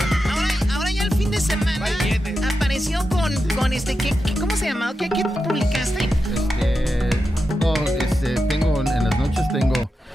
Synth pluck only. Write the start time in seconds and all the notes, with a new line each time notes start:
0.00 F#3
0.25 G#3
0.36 D#4
0.61 G#3
0.75 D#4
1.00 F#3
1.11 G#3
1.36 D#3
1.50 G#3
1.61 G#3
1.87 F#4
2.00 F#3
2.25 G#3
2.37 D#4
2.62 G#3
2.75 D#4
3.00 F#3
3.12 G#3
3.36 D#3
3.50 G#3
3.62 G#3
3.87 F#4
4.00 F#3
4.25 G#3
4.36 D#4
4.61 G#3
4.75 D#4
5.00 F#3
5.11 G#3
5.36 D#3
5.50 G#3
5.61 G#3
5.86 F#4
6.00 F#3
6.25 G#3
6.37 D#4
6.62 G#3
6.76 D#4
7.01 F#3
7.12 G#3
7.37 D#3
7.51 G#3
7.62 G#3
7.87 F#4
8.01 F#3
8.26 G#3
8.37 D#4
8.62 G#3
8.75 D#4
9.00 F#3
9.11 G#3
9.36 D#3
9.50 G#3
9.61 G#3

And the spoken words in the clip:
Ahora, ahora ya el fin de semana. Viene. Apareció con, con este. ¿qué, qué- cómo se llamaba? ¿Qué, ¿Qué publicaste? Este, oh, este, tengo, en las noches tengo